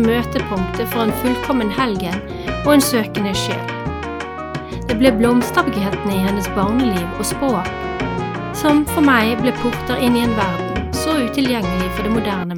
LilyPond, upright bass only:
\new Staff \with { instrumentName = "Upright bass" } { \clef bass \time 4/4 \key ees \minor \tempo 4 = 174 ees,4. bes,,4. ges,,4~ | ges,,4. des,4. bes,,4~ | bes,,4. bes,4. ees,4~ | ees,4. bes,,4. ees,4~ |
ees,4. bes,,4. ges,,4~ | ges,,4. des,4. bes,,4~ | bes,,4. f,4. ees,4~ | ees,4. bes,,4. ees,4~ |
ees,4. bes,,4. ges,,4 | }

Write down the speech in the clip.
møtepunktet for en fullkommen helgen og en søkende sjel. Det ble blomsterbukettene i hennes barneliv og språk som for meg ble porter inn i en verden så utilgjengelig for det moderne